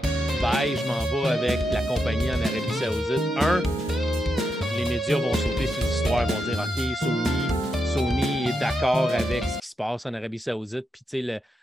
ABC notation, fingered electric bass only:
X:1
M:4/4
L:1/16
Q:1/4=125
K:Bbm
V:1 name="Fingered electric bass" clef=bass
E,,3 E,, z2 C,2 E,, z E, z E,, z D,, z | E,,3 E,, z2 C,2 E,, z E, z E,, z E,, z | E,,3 E,, z2 A,,2 E,, z E, z E,, z A,,, z | E,,3 E,, z2 A,,2 E,, z E, z E,, z E,, z |
E,,3 E,, z2 =D,2 E,, z E, z E,, z E,, z |]